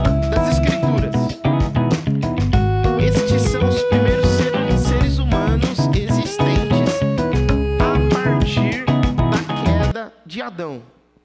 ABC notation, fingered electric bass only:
X:1
M:4/4
L:1/16
Q:1/4=97
K:C#dor
V:1 name="Fingered electric bass" clef=bass
C,,2 z C,, z C, z B,, z C, z B,, z C, z =G,,, | G,,,2 z G,,, z G,, z F,, z G,, z F,, z2 B,,, ^B,,, | C,,2 z C,, z C, z B,, z C, z B,, z C, z ^B,,, | C,,2 z C,, z C, z B,, z C, z B,, z2 E,, ^B,,, |]